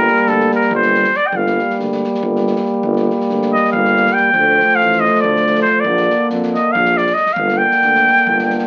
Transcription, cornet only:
Already playing: A#4
0.28 A4
0.55 A#4
0.75 C5
1.17 D5
1.27 G5
1.36 F5
3.53 D#5
3.72 F5
4.13 G5
4.75 F5
5.00 D#5
5.21 D5
5.62 C5
5.80 D5
6.54 D#5
6.72 F5
6.97 D5
7.14 D#5
7.33 F5
7.58 G5

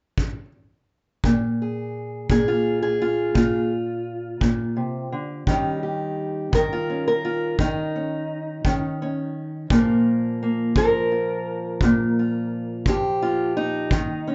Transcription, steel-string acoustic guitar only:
1.25 A#2
1.62 G#4
2.30 A#2 G#4
2.48 F4
2.82 G#4
3.02 F4
3.34 A#2 F4
4.41 A#2
4.77 C3
5.12 D3
5.47 D#3 G3 C#4 D#4 G4
5.83 G4
6.52 D#3 A#4
6.73 F4
6.89 C#4
7.08 A#4
7.25 F4
7.59 D#3 D#4
7.96 C#4
8.64 D#3 C#4
9.02 C#4
9.71 A#2 F3 A#3 F4 A#4
10.43 A#3
10.76 F3 A#4
11.12 F4
11.84 A#2
12.19 F4
12.88 F3 G4
13.22 F4
13.57 D#4
13.92 D#3
14.27 C#4

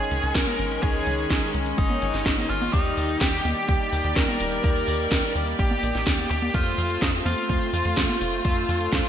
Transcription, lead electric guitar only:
Already playing: G#4
0.35 A#4
0.83 G#4
1.78 D#4
2.50 F4
2.73 D#4
3.21 G4
3.69 G4
4.16 A#4
4.64 A#4
5.59 G4
6.31 G4
6.54 F4
7.02 D#4
7.26 F4

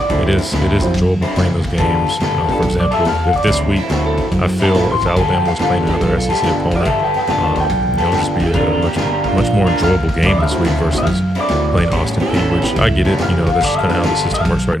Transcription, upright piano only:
0.09 C4 E4 F#4 A4
0.81 C4 E4 F#4 C5
1.79 B3 D4 F4 A4
2.49 B3 D4 F4 G4
3.89 C4 E4 F#4 A4
4.73 C4 E4 F#4 B4
5.59 B3 D4 F4 A4
6.43 B3 D4 F4 A4
7.28 B3 D4 F4 A4
8.12 B3 D4 F4 A4
8.54 A#3 D4 F4 A4
9.24 A#3 D4 F4 A#4
10.50 A3 C4 E4 F#4
10.93 A3 C4 E4 F#4
11.49 A3 C4 E4 F#4
12.20 B3 C#4 E4 G4
12.62 B3 C#4 E4 G4
13.19 B3 C#4 E4 G4
13.88 B3 D4 F4 A4

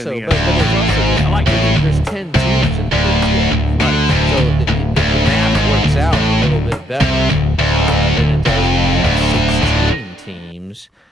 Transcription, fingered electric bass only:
0.31 D1
0.60 A1
0.88 G#1
1.19 D1
1.47 A1
1.76 D1
2.35 C2
2.63 D1
2.92 D1
3.51 D1
3.80 D2
4.09 D1
4.37 D1
4.67 D1
4.97 D1
5.26 A1
5.55 G#1
5.84 D1
6.13 A1
6.42 D1
7.01 C2
7.30 D1
7.58 D1
8.18 D1
8.47 F1
9.04 D1
9.63 D1

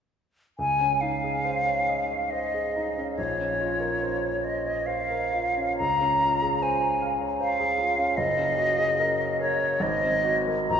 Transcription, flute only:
0.58 G#5
1.01 F5
2.30 D#5
3.16 C#5
4.44 D#5
4.86 F5
5.78 A#5
6.62 G#5
7.41 F5
8.17 D#5
9.41 C#5
9.82 D#5
10.70 A#5

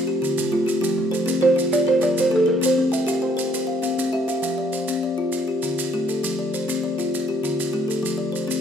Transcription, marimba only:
1.43 C5
1.73 D5
1.88 C5
2.03 D5
2.20 C5
2.36 A4
2.48 A#4
2.66 C5

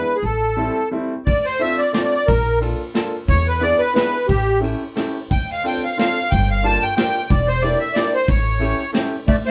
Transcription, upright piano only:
0.57 G3 A3 C4 E4
0.91 G3 A3 C4 E4
1.59 A3 C4 D4 F4
1.93 A3 C4 D4 F4
2.60 A#3 D4 F4 A4
2.94 A#3 D4 F4 A4
3.60 B3 D4 E4 G#4
3.94 B3 D4 E4 G#4
4.60 A3 C#4 E4 G4
4.96 A3 C#4 E4 G4
5.64 C4 D4 F4 A4
5.97 C4 D4 F4 A4
6.62 A#3 D4 F4 G4
6.96 A#3 D4 F4 G4
7.62 A#3 D4 E4 G4
7.95 A#3 D4 E4 G4
8.59 A3 C#4 E4 G4
8.93 A3 C#4 E4 G4

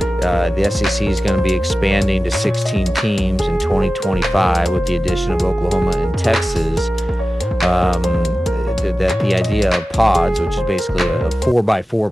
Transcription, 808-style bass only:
0.01 A#1
0.33 A#1
0.64 A#2
0.75 A#1
1.07 A#1
1.28 C#2
1.38 A#1
1.59 F2
1.70 A#1
2.02 A#1
2.33 A#2
2.44 A#2
2.76 A#1
3.18 A#1
3.39 F1
3.60 F2
3.71 F1
4.13 D#1
4.34 C3
4.45 C2
4.66 F2
4.76 F1
5.08 F1
5.29 C2
5.40 G#1
5.71 F#1
5.82 F1
6.03 C2
6.14 F2
6.45 D#1
6.56 F1
6.77 A#1
7.09 A#1
7.40 A#2
7.51 A#1
7.83 A#1
8.04 C#2
8.14 A#1
8.36 F2
8.46 A#1
8.78 A#1
9.09 A#2
9.20 A#2
9.52 A#1
9.94 A#1
10.15 F1
10.36 F2
10.47 F1
10.89 D#1
11.10 C3
11.21 C2
11.42 F2

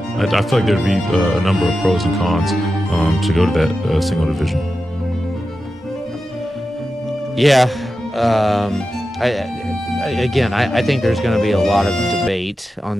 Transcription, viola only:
0.03 F4
0.15 D4
0.27 F4
0.39 D4
0.51 F4
0.64 D4
0.75 F4
0.88 D4
1.00 F4
1.11 D4
1.24 F4
1.35 D4
1.45 F4
1.57 D4
1.69 F4
1.81 D4
1.93 F4
2.04 D4
2.16 F4
2.28 D4
2.39 G4
2.51 D#4
2.64 G4
2.74 D#4
2.86 G4
2.99 D#4
3.10 G4
3.22 D#4
3.34 A#3
3.47 C4
3.58 A#3
3.72 C4
3.85 A3
3.97 C4
4.11 A3
4.23 C4
4.36 A3
4.49 C4
4.61 A3
4.74 C4
4.86 A3
5.00 C4
5.13 A3
5.23 C4
5.35 D4
5.59 D4
5.84 D4
6.09 D4
6.32 D4
6.55 D4
6.78 A3
7.03 A3
7.27 A3
7.50 A3
7.75 A#3
7.97 A#3
8.22 A#3
8.46 A#3
8.69 A#3
8.94 A#3
9.17 A#3
9.41 A#3
9.63 A#3
9.87 A#3
10.11 A#3
10.34 A#3
10.58 A#3
10.81 A#3
11.05 A3
11.28 A3
11.52 A3
11.76 A3
11.98 F3
12.21 F3

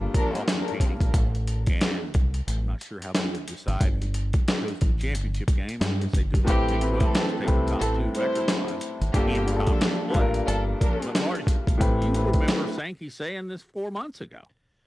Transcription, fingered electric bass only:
1.01 A#1
1.14 A1
2.15 C2
2.47 A1
3.68 G#1
3.81 G1
4.82 A1
5.14 G1
5.81 G2
6.13 G1
6.47 A1
7.48 C2
7.81 A1
9.01 G#1
9.14 G1
10.15 A1
10.48 G1
11.67 A#1
11.81 A1

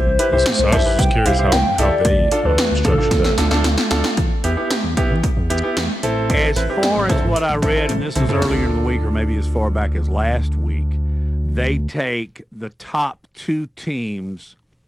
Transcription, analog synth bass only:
0.06 C2
0.32 C2
0.59 C2
0.72 C2
0.99 C2
1.25 C2
1.39 C2
1.52 C2
1.78 C2
2.05 D2
2.18 D2
2.45 D2
2.71 D2
2.85 D2
3.11 D2
3.38 D2
3.51 D2
3.64 D2
3.91 D2
4.17 E2
4.44 E2
4.84 E2
5.10 E3
5.37 E2
5.50 E2
5.76 E2
6.03 A1
6.56 A1
6.96 A1
7.23 A2
7.49 A1
7.62 A1
7.89 A1
8.15 C2
8.42 D2

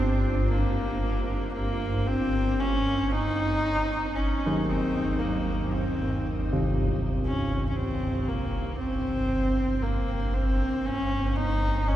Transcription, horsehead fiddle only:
0.00 C4
0.50 A#3
1.54 A#3
2.07 C4
2.60 C#4
3.12 D#4
4.16 C#4
4.67 C4
5.18 A#3
5.72 C4
7.25 C#4
7.69 C#4
7.76 C4
8.28 A#3
8.78 C4
9.82 A#3
10.34 C4
10.86 C#4
11.36 D#4
11.88 C#4

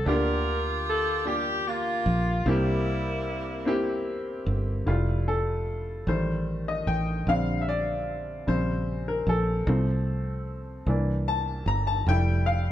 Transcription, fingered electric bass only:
0.06 D2
2.06 A#1
2.46 C2
4.46 G1
4.87 F1
6.07 A1
6.87 A1
7.27 A#1
8.48 A#1
9.27 A#1
9.67 C2
10.86 C2
11.66 G1
12.06 F1

